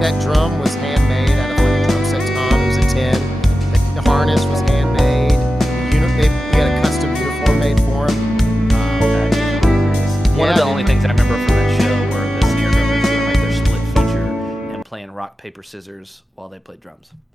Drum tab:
HH |x-x-x-x-x-x-x-xx|x-x-x-x-x-x-x-x-|x-x-x-x-x-x-x-x-|xxx-x-x-x-x-x-x-|
CP |----x-------x---|----x-------x---|----x-------x---|----x-------x---|
SD |----o-------o---|----o--o----o---|----o--o----o---|----o-------o---|
BD |--o---o-o-o-----|o-o---o-o-o---o-|o-o---o-o-o-----|o-o---o-o-----o-|

HH |xxx-x-x-x-x-x-x-|xxx-x-x-x-x-----|
CP |----x-------x---|----x-----------|
SD |----o-------o---|----o--o--------|
BD |--o---o-o-o-----|o-o---o-o-o-----|